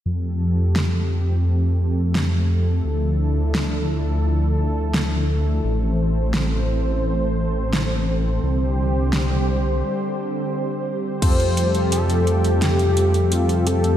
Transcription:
0.06 2.82 F2 medium
0.06 5.60 F3 medium
0.06 8.39 A3 medium
0.06 2.82 C4 medium
0.06 2.82 G4 medium
0.06 8.39 A4 medium
0.76 snare loud
2.15 snare loud
2.85 5.61 D2 medium
2.85 5.61 D4 medium
2.85 5.61 E4 medium
3.55 snare loud
4.94 snare loud
5.64 8.40 A1 medium
5.64 8.41 E3 medium
5.64 11.18 C4 medium
5.64 8.40 C5 medium
6.34 snare loud
7.73 snare loud
8.43 9.83 C2 medium
8.43 11.20 D3 medium
8.43 11.20 G3 medium
8.43 11.20 G4 medium
8.43 11.20 C5 medium
9.13 snare loud
11.22 13.97 F2 medium
11.22 13.97 C3 medium
11.22 13.97 G3 medium
11.22 13.97 A3 medium
11.22 11.70 C4 medium
11.22 11.70 F4 medium
11.22 11.70 G4 medium
11.22 13.97 G4 medium
11.22 11.70 A4 loud
11.22 11.88 C5 loud
11.22 kick loud
11.22 closed hi-hat medium
11.22 crash medium
11.40 closed hi-hat soft
11.57 closed hi-hat medium
11.74 13.97 C4 medium
11.74 13.97 F4 medium
11.74 13.97 G4 medium
11.74 13.97 A4 medium
11.74 closed hi-hat soft
11.92 12.58 A4 medium
11.92 closed hi-hat medium
12.10 closed hi-hat soft
12.27 closed hi-hat soft
12.44 closed hi-hat soft
12.62 13.33 G4 medium
12.62 snare loud
12.62 closed hi-hat medium
12.79 closed hi-hat soft
12.97 closed hi-hat medium
13.14 closed hi-hat soft
13.32 13.68 F4 medium
13.32 closed hi-hat medium
13.49 closed hi-hat soft
13.67 13.97 A4 loud
13.67 closed hi-hat medium
13.84 closed hi-hat soft

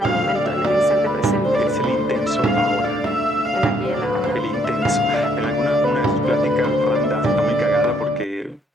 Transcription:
0.00 3.64 D2 medium
0.00 0.35 F5 medium
0.05 frame drum medium
0.35 0.45 D5 medium
0.45 0.64 E5 medium
0.64 1.06 D5 medium
0.64 frame drum medium
1.05 1.25 B4 medium
1.05 frame drum soft
1.24 frame drum medium
1.45 1.55 C5 medium
1.55 1.67 D5 medium
1.67 1.86 B4 medium
1.84 2.15 C5 medium
1.84 frame drum medium
2.15 2.26 D5 medium
2.23 2.46 E5 medium
2.23 frame drum soft
2.44 2.84 F5 medium
2.44 frame drum medium
2.64 frame drum soft
2.84 3.04 D5 medium
2.84 frame drum soft
3.04 3.45 E5 medium
3.04 frame drum medium
3.45 3.63 F5 medium
3.63 8.24 D2 medium
3.63 frame drum medium
3.85 3.94 C5 medium
3.94 4.04 D5 medium
4.03 4.25 B4 medium
4.24 4.31 C5 medium
4.24 frame drum medium
4.30 4.38 B4 medium
4.38 4.54 C5 medium
4.53 4.64 D5 medium
4.64 4.82 E5 medium
4.64 frame drum soft
4.82 5.13 F5 medium
4.82 frame drum medium
5.13 5.23 D5 medium
5.23 5.43 E5 medium
5.43 5.84 D5 medium
5.43 frame drum medium
5.84 6.02 B4 medium
5.84 frame drum soft
6.04 frame drum medium
6.23 6.33 C5 medium
6.33 6.43 D5 medium
6.43 6.63 B4 medium
6.63 6.95 C5 medium
6.63 frame drum medium
6.95 7.03 D5 medium
7.03 7.23 E5 medium
7.03 frame drum soft
7.23 8.03 D5 medium
7.23 frame drum medium
7.44 frame drum soft
7.64 frame drum soft
7.84 frame drum medium

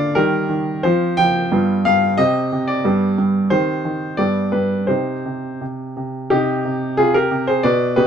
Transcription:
0.00 0.17 D3 medium
0.00 0.11 A#3 soft
0.00 0.11 F4 soft
0.00 0.15 D5 medium
0.00 0.17 F5 medium
0.15 0.48 D#3 medium
0.15 0.79 G3 soft
0.15 0.80 G4 medium
0.15 0.83 A#4 medium
0.49 0.82 D#3 medium
0.83 1.17 F3 medium
0.83 1.48 C4 soft
0.83 1.48 F4 soft
0.83 1.18 C5 medium
1.17 1.50 F3 medium
1.17 1.84 G5 loud
1.52 1.83 G2 medium
1.52 2.13 B3 soft
1.52 2.13 F4 medium
1.85 2.17 G2 medium
1.85 2.17 F5 loud
2.18 2.50 C3 medium
2.18 2.80 C4 soft
2.18 2.80 G4 soft
2.18 2.67 D#5 loud
2.52 2.83 C3 medium
2.68 3.17 D5 medium
2.84 3.16 G2 medium
2.84 3.47 B3 soft
2.84 3.47 G4 soft
3.18 3.50 G2 medium
3.50 3.84 D#3 medium
3.50 4.15 C4 soft
3.50 4.15 G4 soft
3.50 4.18 C5 medium
3.85 4.18 D#3 medium
4.17 4.52 G2 medium
4.17 4.85 B3 soft
4.17 4.85 G4 soft
4.17 4.53 D5 medium
4.52 4.88 G2 medium
4.52 4.88 B4 medium
4.87 5.23 C3 medium
4.87 6.27 D#4 soft
4.87 6.27 G4 soft
4.87 5.60 C5 medium
5.25 5.60 C3 soft
5.61 5.95 C3 soft
5.97 6.30 C3 soft
6.30 6.63 C3 medium
6.30 6.94 D#4 medium
6.30 6.97 G4 medium
6.65 6.97 C3 medium
6.97 7.30 C3 medium
6.97 7.14 F4 medium
6.97 7.14 G#4 medium
7.14 7.46 G4 medium
7.14 7.47 A#4 medium
7.31 7.63 C3 medium
7.47 7.63 G#4 medium
7.47 7.64 C5 medium
7.63 7.96 B2 medium
7.63 7.95 B4 medium
7.63 7.96 D5 medium
7.96 8.06 B2 medium
7.96 8.06 G4 medium
7.96 8.06 B4 medium

